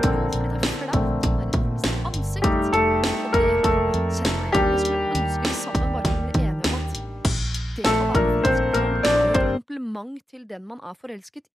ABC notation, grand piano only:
X:1
M:4/4
L:1/8
Q:1/4=100
K:Bb
V:1 name="Grand piano"
[B,B] z6 z | G [A,A]2 [B,B] [A,A]2 z [G,G]- | [G,G]6 z2 | z2 [A,A] B [Cc] [B,B] [Dd] [Cc] |]
V:2 name="Grand piano"
[D,CA]3 [D,A,C] z4 | [G,A,E]3 z4 [E,B,D]- | [E,B,D]6- [E,B,D] z | z3 [F,B,D]4 [G,B,D] |]